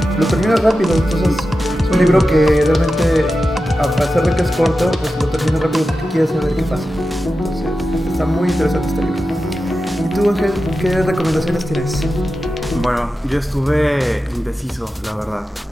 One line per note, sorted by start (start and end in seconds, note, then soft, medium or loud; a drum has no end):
0.00 1.66 G3 medium
0.00 6.02 D4 medium
0.00 2.65 F#4 medium
0.00 12.04 A4 medium
0.00 2.25 B4 medium
0.00 1.34 D5 medium
0.00 kick loud
0.00 closed hi-hat medium
0.29 kick loud
0.29 closed hi-hat medium
0.29 mid tom loud
0.43 closed hi-hat soft
0.57 kick loud
0.57 snare loud
0.57 closed hi-hat medium
0.70 closed hi-hat soft
0.70 percussion blips medium
0.84 closed hi-hat soft
0.84 percussion blips soft
0.86 closed hi-hat soft
0.89 closed hi-hat soft
0.91 closed hi-hat medium
0.93 closed hi-hat medium
0.95 kick loud
0.95 closed hi-hat medium
1.11 closed hi-hat medium
1.25 kick loud
1.25 closed hi-hat soft
1.39 closed hi-hat medium
1.39 percussion blips medium
1.52 kick loud
1.52 closed hi-hat soft
1.52 percussion blips soft
1.61 1.93 A4 medium
1.61 closed hi-hat soft
1.66 6.02 B2 medium
1.66 closed hi-hat medium
1.70 closed hi-hat soft
1.79 kick loud
1.79 closed hi-hat soft
1.92 2.49 C#5 loud
1.92 closed hi-hat medium
2.03 7.23 B3 medium
2.03 closed hi-hat soft
2.20 kick loud
2.20 closed hi-hat medium
2.27 7.01 B4 medium
2.46 3.31 D5 loud
2.46 kick loud
2.46 closed hi-hat soft
2.46 percussion blips medium
2.57 closed hi-hat soft
2.61 closed hi-hat soft
2.66 closed hi-hat medium
2.75 kick loud
2.75 snare loud
2.75 closed hi-hat soft
2.84 closed hi-hat soft
2.89 closed hi-hat soft
2.89 percussion blips medium
2.93 closed hi-hat medium
3.02 kick loud
3.02 closed hi-hat medium
3.02 mid tom medium
3.02 percussion blips soft
3.16 closed hi-hat medium
3.28 3.57 E5 loud
3.28 closed hi-hat medium
3.43 kick loud
3.43 closed hi-hat soft
3.55 3.63 F#5 loud
3.55 closed hi-hat medium
3.55 mid tom medium
3.55 percussion blips medium
3.62 3.70 G5 medium
3.69 5.43 F#5 loud
3.69 kick loud
3.69 closed hi-hat medium
3.84 closed hi-hat medium
3.98 kick loud
3.98 closed hi-hat soft
3.98 mid tom medium
3.98 percussion blips medium
4.05 closed hi-hat medium
4.25 kick loud
4.25 closed hi-hat medium
4.32 kick medium
4.39 kick medium
4.39 closed hi-hat medium
4.45 kick medium
4.52 closed hi-hat soft
4.66 kick loud
4.66 closed hi-hat medium
4.66 mid tom loud
4.66 percussion blips medium
4.80 closed hi-hat medium
4.93 kick loud
4.93 snare loud
4.93 closed hi-hat medium
5.07 closed hi-hat soft
5.07 percussion blips medium
5.20 kick loud
5.20 cross-stick medium
5.20 closed hi-hat medium
5.20 percussion blips soft
5.34 closed hi-hat medium
5.41 cross-stick medium
5.48 kick loud
5.48 cross-stick medium
5.48 closed hi-hat medium
5.61 cross-stick medium
5.75 closed hi-hat medium
5.75 percussion blips medium
5.89 kick loud
5.89 cross-stick medium
5.89 closed hi-hat medium
5.89 percussion blips soft
6.02 6.10 F#3 medium
6.02 10.39 F#3 medium
6.02 closed hi-hat medium
6.16 closed hi-hat soft
6.28 10.39 C#4 medium
6.28 6.41 F#4 medium
6.28 closed hi-hat medium
6.43 closed hi-hat soft
6.57 6.61 E3 medium
6.57 closed hi-hat medium
6.68 6.78 F#3 medium
6.68 12.13 E4 medium
6.68 12.13 F#5 medium
6.84 closed hi-hat medium
6.98 7.09 F#4 medium
6.98 closed hi-hat soft
7.11 closed hi-hat medium
7.25 7.29 E3 medium
7.25 closed hi-hat soft
7.38 7.46 F#3 medium
7.38 closed hi-hat medium
7.52 closed hi-hat soft
7.61 closed hi-hat soft
7.66 7.77 F#4 medium
7.66 closed hi-hat medium
7.70 closed hi-hat soft
7.79 closed hi-hat soft
7.89 closed hi-hat soft
7.93 7.98 E3 medium
7.93 closed hi-hat medium
7.98 closed hi-hat soft
8.07 8.14 F#3 medium
8.07 closed hi-hat medium
8.20 closed hi-hat medium
8.34 8.45 F#4 medium
8.34 closed hi-hat soft
8.48 closed hi-hat medium
8.57 closed hi-hat medium
8.61 8.66 E3 medium
8.61 closed hi-hat soft
8.66 closed hi-hat soft
8.75 8.82 F#3 medium
8.75 closed hi-hat medium
8.89 closed hi-hat soft
9.02 9.13 F#4 medium
9.02 closed hi-hat medium
9.16 closed hi-hat soft
9.29 9.34 E3 medium
9.29 closed hi-hat medium
9.43 9.51 F#3 medium
9.43 closed hi-hat soft
9.57 closed hi-hat medium
9.70 9.82 F#4 medium
9.70 closed hi-hat medium
9.84 closed hi-hat medium
9.98 10.02 E3 medium
9.98 closed hi-hat soft
10.11 10.19 F#3 medium
10.11 closed hi-hat medium
10.25 closed hi-hat soft
10.38 12.86 D3 medium
10.38 10.50 F#4 medium
10.38 closed hi-hat medium
10.52 12.86 D4 medium
10.52 closed hi-hat soft
10.56 closed hi-hat soft
10.59 closed hi-hat soft
10.62 closed hi-hat soft
10.66 10.70 E3 medium
10.66 closed hi-hat soft
10.69 closed hi-hat soft
10.73 closed hi-hat soft
10.76 closed hi-hat soft
10.79 10.87 F#3 medium
10.79 closed hi-hat medium
10.86 closed hi-hat medium
10.91 12.86 B4 medium
10.91 closed hi-hat medium
11.07 11.18 F#4 medium
11.20 12.86 F#4 medium
11.20 closed hi-hat medium
11.34 11.39 E3 medium
11.34 closed hi-hat soft
11.48 11.55 F#3 medium
11.48 closed hi-hat medium
11.61 closed hi-hat soft
11.75 11.86 F#4 medium
11.75 closed hi-hat medium
11.93 12.86 E5 medium
12.02 12.07 E3 medium
12.02 closed hi-hat medium
12.16 12.23 F#3 medium
12.16 closed hi-hat soft
12.25 closed hi-hat soft
12.34 closed hi-hat soft
12.43 12.54 F#4 medium
12.43 closed hi-hat medium
12.57 closed hi-hat medium
12.70 12.75 E3 medium
12.70 closed hi-hat soft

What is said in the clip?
lo terminas rápido, entonces es un libro que realmente, a pesar de que es corto, pues lo terminas rápido porque quieres saber qué pasa. Entonces, está muy interesante este libro. ¿Y tú, Ángel, qué recomendaciones tienes? Bueno, yo estuve indeciso, la verdad.